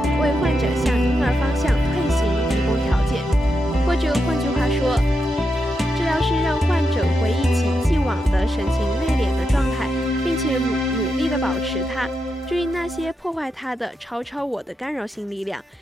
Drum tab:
CC |--------|--------|-------x|--------|
HH |x-x-x-x-|x-x-x-x-|x-x-x-x-|--------|
SD |--o---o-|--o---o-|--------|--------|
BD |----o--o|o---o---|---oo--o|--------|